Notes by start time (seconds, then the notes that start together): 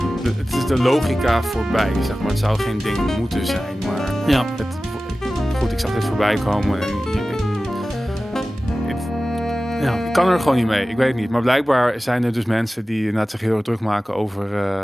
Already playing: F4
0.00 G2 F3 A#3 C4 C#4 G4, ride
0.15 muted upright bass stroke, snare
0.25 G#2, snare, hi-hat pedal, ride
0.41 kick
0.50 A#2 F3 G#3 C4 D4 F4 G4, ride
0.59 G#2
0.68 F2 D4
0.75 C3, hi-hat pedal, ride
0.80 F4
0.92 D#4, ride
1.02 F2 F3 G#3 C4 D4 F4, ride
1.06 D4
1.18 F4, kick
1.27 D#2, hi-hat pedal, ride
1.43 G#4, ride
1.53 D2 F4, ride
1.69 F3 G#3 C4 D4 G4
1.78 C2 A#3, hi-hat pedal, ride
1.95 F3 G#3 C4 D4 G4, ride
2.04 G1, ride
2.20 F3 G#3 C4 D4 G#4
2.29 G#1, hi-hat pedal, ride
2.45 ride
2.55 A#1 G4, ride
2.73 D#4
2.79 C2, hi-hat pedal, ride
2.84 G4
2.88 A#1
2.95 G1 F3 A#3 C4 C#4 F4 G4, ride
3.06 C#2 D#4
3.31 D#2 F3 A#3 C4 C#4 F4, hi-hat pedal, ride
3.46 C#4, ride
3.56 A#2 D4, ride
3.74 F3
3.82 G2 F3 G#3 C4 D4 G4, hi-hat pedal, ride
3.97 D4, ride
4.07 G#2, ride
4.23 A#3
4.32 A#2 C4, hi-hat pedal, ride
4.48 ride
4.58 F2 C4, ride
4.73 D#4
4.83 D#2 F4, hi-hat pedal, ride
4.99 ride
5.09 A#1, ride
5.21 G4, snare, ride
5.31 F4
5.35 C2 G#3 C4 D#4 F4, hi-hat pedal, ride
5.39 D#4
5.51 C4, ride
5.61 G1 A#3, snare, ride
5.77 kick
5.86 G#1 G4, hi-hat pedal, ride
6.01 G#3 C4 D#4 F4, ride
6.11 A#1 D#4
6.37 C2 C4, hi-hat pedal, ride
6.52 ride
6.62 F2 G#3 C4 D#4 G4, ride
6.81 C#5
6.88 D#2, hi-hat pedal, ride
6.92 C5
7.03 A4, ride
7.13 A#2 G#3 C4 D#4 F4, ride
7.18 A#4
7.32 A4
7.39 G#2 G#4, hi-hat pedal, ride
7.55 G4, ride
7.64 G2 G3 A#3 D4 F4, ride
7.82 D4
7.89 C3 A#3, hi-hat pedal, ride
8.07 G3, kick
8.15 A#2, ride
8.19 G#3
8.31 G#3 C4 D#4 F4, muted upright bass stroke
8.41 G#2, snare, hi-hat pedal, ride
8.57 kick, ride
8.63 D#2 D#3
8.68 D#2 G3 A#3, kick, crash
8.72 C#4 F4
8.84 cymbal swell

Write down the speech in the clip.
de, het is de logica voorbij, zeg maar. Het zou geen ding moeten zijn, maar Ja, het, goed, ik zag dit voorbij komen en, en het, ja. ik kan er gewoon niet mee. Ik weet niet. Maar blijkbaar zijn er dus mensen die inderdaad zich heel erg druk maken over,